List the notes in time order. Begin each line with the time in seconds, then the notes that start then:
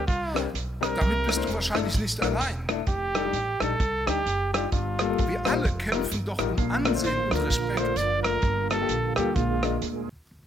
0.08 C2 F4, kick, closed hi-hat
0.34 G3 C4 D4 A#4, cross-stick, closed hi-hat
0.54 B1, closed hi-hat
0.81 G3 C4 D4 A#4, cross-stick, closed hi-hat
1.01 C2 C3, kick, closed hi-hat
1.27 A3 D4 E4 A#4, cross-stick, closed hi-hat
1.36 A3 D4 E4 C5
1.47 E1, closed hi-hat
1.74 G1 A3 D4 E4 A4, cross-stick, closed hi-hat
1.94 A1, kick, closed hi-hat
2.21 A#1 A3 D4 E4 A#4, cross-stick, closed hi-hat
2.41 E1, closed hi-hat
2.69 A3 D4 E4 A4, cross-stick, closed hi-hat
2.87 F1 G4, kick, closed hi-hat
3.15 G3 D4 D#4 A4, cross-stick, closed hi-hat
3.24 G3 D4 D#4 G4
3.33 A1, closed hi-hat
3.60 A#1 G3 D4 D#4 A4, cross-stick, closed hi-hat
3.80 C2, kick, closed hi-hat
4.06 D2 G3 D4 D#4 G4, cross-stick, closed hi-hat
4.26 F#1, closed hi-hat
4.54 G3 D4 D#4 F4 G4, cross-stick, closed hi-hat
4.72 G1 G2 F4, kick, closed hi-hat
4.99 G3 A#3 F4 A4, cross-stick, closed hi-hat
5.10 G3 A#3 F4 A4
5.18 A1, kick, closed hi-hat
5.45 A#1 G3 A#3 F4 C5, cross-stick, closed hi-hat
5.65 F1, kick, closed hi-hat
5.92 G3 D#4 F4 A#4, cross-stick, closed hi-hat
6.11 G1, closed hi-hat
6.39 A1 G3 D#4 F4 A#4, cross-stick, closed hi-hat
6.57 A#1 A#2 D3 F3 A#3 F4, kick, closed hi-hat
6.85 A3 D4 F4 A#4, cross-stick, closed hi-hat
6.94 A3 D4 F4 C5
7.04 A1 C5, closed hi-hat
7.31 D2 A3 D4 F4 A#4, cross-stick, closed hi-hat
7.50 A#1, kick, closed hi-hat
7.77 A3 D4 F4 A#4 C5, cross-stick, closed hi-hat
7.96 F#1 D5, closed hi-hat
8.23 A3 D4 F4 A#4, cross-stick, closed hi-hat
8.42 G1 G2 G3, kick, closed hi-hat
8.70 G3 A#3 F4 A4, cross-stick, closed hi-hat
8.81 G3 A#3 F4 G4
8.88 A#1, closed hi-hat
9.16 D2 G3 A#3 F4 G4 A4, cross-stick, closed hi-hat
9.35 A#1 A#2 G#3 F4 G#4, kick, closed hi-hat
9.63 G#3 D4 F4 A#4, cross-stick, closed hi-hat
9.82 D2, closed hi-hat